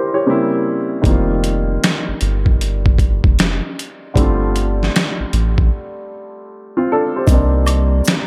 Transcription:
Already playing: C#3 G3 A#3 C4 E4 G4 A#4 C5
0.14 G4 C#5
0.26 C#3 G3 A#3 C4 E4
1.02 F1 D#3 G3 A#3, kick, closed hi-hat
1.07 C4 F4
1.44 closed hi-hat
1.84 snare, closed hi-hat
2.08 G1
2.21 G1, closed hi-hat
2.46 kick
2.61 closed hi-hat
2.86 kick
2.98 kick, closed hi-hat
3.24 F1, kick
3.39 snare, closed hi-hat
3.79 closed hi-hat
4.14 G1 D3 G3 A3, kick, closed hi-hat
4.19 C4 F4
4.56 closed hi-hat
4.83 snare
4.96 snare, closed hi-hat
5.20 A1
5.33 A1, closed hi-hat
5.58 kick
6.77 C4 F4
6.92 D4 A4
7.16 G4 C5
7.27 C2 G3 A#3 C4 D#4 D5 A#5, kick, closed hi-hat, shaker
7.32 C4 D4
7.67 closed hi-hat, high woodblock, shaker
8.05 snare, closed hi-hat, shaker

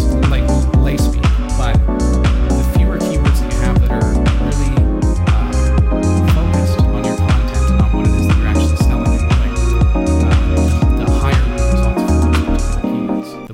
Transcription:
Already playing: G3 A#3 C4 D#4 G4 C5 D5
0.00 C2
0.12 closed hi-hat, high conga
0.23 kick, clap, closed hi-hat
0.37 C2
0.48 G3 A#3 C4 D4, open hi-hat
0.62 closed hi-hat
0.74 B1 F#3 A3 B3 D4 F#4 A4 C#5, kick, closed hi-hat, high conga
0.99 F#3 A3 B3 D4, kick, open hi-hat
1.13 B1, closed hi-hat
1.24 kick, clap, closed hi-hat
1.38 high conga
1.49 F#1, open hi-hat
1.63 closed hi-hat
1.74 kick, closed hi-hat
1.88 F#3 A3 B3 D4
2.00 B1, open hi-hat
2.13 closed hi-hat, high conga, low conga
2.25 kick, clap, closed hi-hat
2.39 B1
2.50 F#3 A3 B3 C#4, open hi-hat, low conga
2.64 closed hi-hat
2.75 B1 F#3 A3 B3 D4, kick, closed hi-hat, high conga
3.00 F#3 A3 B3 D4, open hi-hat
3.14 B1, closed hi-hat
3.26 kick, clap, closed hi-hat
3.40 high conga
3.51 F#1, open hi-hat
3.65 closed hi-hat, low conga
3.76 kick, closed hi-hat
3.90 F#3 A3 B3 D4
4.01 B1 F#3 A3 B3 D4, kick, open hi-hat
4.15 F#3 A3 B3 D4, closed hi-hat, high conga
4.27 kick, clap, closed hi-hat
4.40 F#1 F#3 A3 B3 D4
4.52 open hi-hat
4.66 closed hi-hat
4.77 F2 F3 G#3 C4 D#4 G4 G#4 C5 D#6, kick, closed hi-hat, high conga
5.02 F3 G#3 C4 D#4, kick, open hi-hat
5.16 F2, closed hi-hat
5.27 kick, clap, closed hi-hat
5.41 high conga
5.53 C2, open hi-hat
5.66 closed hi-hat
5.78 kick, closed hi-hat
5.91 F3 G#3 C4 D#4
6.03 F2, open hi-hat
6.16 closed hi-hat, high conga, low conga
6.28 kick, clap, closed hi-hat
6.42 F2
6.53 F3 G#3 C4 D4, open hi-hat, low conga
6.67 closed hi-hat
6.79 F2 F3 G#3 C4 D#4, kick, closed hi-hat, high conga
7.04 F3 G#3 C4 D#4, open hi-hat
7.18 F2, closed hi-hat
7.29 kick, clap, closed hi-hat
7.43 high conga
7.54 C2, open hi-hat
7.68 closed hi-hat, low conga
7.80 kick, closed hi-hat
7.93 F3 G#3 C4 D#4
8.05 F2, kick, open hi-hat
8.19 closed hi-hat, high conga
8.30 kick, clap, closed hi-hat
8.44 D#2
8.55 F#3 A#3 C#4 D#4 F4 F#4 A#4 C#5, open hi-hat
8.69 closed hi-hat
8.80 D#2 F#3 A#3 C#4 D#4, kick, closed hi-hat, high conga
9.05 F#3 A#3 C#4 D#4, kick, open hi-hat
9.19 D#2, closed hi-hat
9.31 kick, clap, closed hi-hat
9.45 high conga
9.56 A#1, open hi-hat
9.70 closed hi-hat
9.81 kick, closed hi-hat
9.95 F#3 A#3 C#4 D#4
10.06 D#2, open hi-hat
10.20 closed hi-hat, high conga, low conga
10.32 kick, clap, closed hi-hat
10.45 D#2
10.57 F#3 A#3 C#4 D#4 G#4, open hi-hat, low conga
10.71 closed hi-hat
10.82 D#2 F#3 A#3 C#4 D#4, kick, closed hi-hat, high conga
11.07 F#3 A#3 C#4 D#4, kick, open hi-hat
11.21 D#2, closed hi-hat
11.32 kick, clap, closed hi-hat
11.46 high conga
11.58 A#1, open hi-hat
11.71 closed hi-hat, low conga
11.83 closed hi-hat
11.96 F#3 A#3 C#4 D#4
12.08 D#2 F#3 A#3 C#4 D#4, open hi-hat
12.22 F#3 A#3 C#4 D#4, closed hi-hat, high conga
12.34 clap, closed hi-hat
12.47 D#1 F#3 A#3 C#4 D#4
12.59 open hi-hat
12.72 closed hi-hat
12.84 C3 G3 A#3 C4 D#4 G4 A#4 D5 D6, closed hi-hat, crash
13.09 G3 A#3 C4 D#4
13.23 closed hi-hat
13.34 closed hi-hat

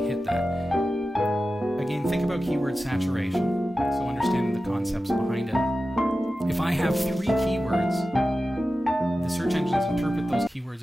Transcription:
Already playing: A#3 D4 G4 D5
0.28 F1 D5 F5
0.71 A#3 D4 G4 G5
1.15 G#2 B4 G#5
1.61 G#3 B3 F#4
2.04 C#2 F3
2.46 B3 C#4 D4 F4
2.92 F#2
3.33 F#3 G#3 A#3 F4 F5
3.77 C#2 F5 G#5
4.20 F#3 G#3 A#3 F4 A#5
4.66 G2
5.09 G3 A3 A#3 F4 G5
5.53 C2 E5 A#5
5.96 A3 A#3 C4 D4 E4 C6
6.40 F2
6.79 A#4
6.83 F3 G3 A3 E4 C5
7.27 C2 A4 E5
7.70 F3 G3 A3 E4 F5
8.13 C2 C3 D#5 G5
8.57 A#3 C4 D#4
8.86 D#5 A5
9.00 F2
9.44 F#3 A3 D#4 F4
9.73 D5 G5
9.88 A#1
10.32 G3 A#3 D4 F5

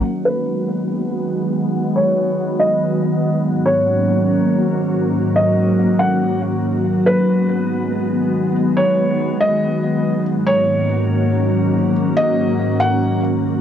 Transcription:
0.04 D#3 F#3 G#3 B3 F#4
0.25 B4
1.96 C#5
2.60 D#5
3.44 G#2 A#3 C#4
3.66 C#5
5.36 D#5
5.99 F#5
6.85 D#3 G#3 B3
7.06 B4
8.77 C#5
9.41 D#5
10.25 G#2 F#3 A#3 C#4 F#4
10.47 C#5
12.17 D#5
12.80 F#5

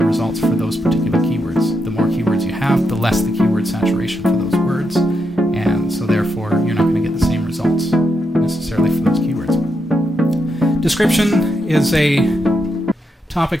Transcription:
0.00 E3 A3 B3 C#4 E4
0.43 E3 A3 B3 C#4 E4
0.85 E3 A3 B3 C#4 E4
1.13 E3 A3 B3 C#4 E4
1.56 E3 A3 B3 C#4 E4
1.98 E3 A3 B3 C#4 E4
2.26 F#3 A3 C#4 E4
2.69 F#3 A3 C#4 E4
3.11 F#3 A3 C#4 E4
3.39 F#3 A3 C#4 E4
3.82 F#3 A3 C#4 E4
4.25 F#3 A3 C#4 E4
4.53 F3 G#3 C#4 F4
4.95 F3 G#3 C#4 F4
5.38 F3 G#3 C#4 F4
5.66 F3 G#3 C#4 F4
6.08 F3 G#3 C#4 F4
6.51 F3 G#3 C#4 F4
6.79 E3 G#3 B3 E4
7.21 E3 G#3 B3 E4
7.64 E3 G#3 B3 E4
7.92 E3 G#3 B3 E4
8.35 E3 G#3 B3 E4
8.78 E3 G#3 B3 E4
9.06 E3 A3 B3 C#4
9.48 E3 A3 B3 C#4
9.90 E3 A3 B3 C#4
10.19 E3 A3 B3 C#4
10.61 E3 A3 B3 C#4
11.04 E3 A3 B3 C#4
11.32 F#3 A3 C#4 E4
11.75 F#3 A3 C#4 E4
12.17 F#3 A3 C#4 E4
12.45 F#3 A3 C#4 E4
12.88 F#3 A3 C#4 E4

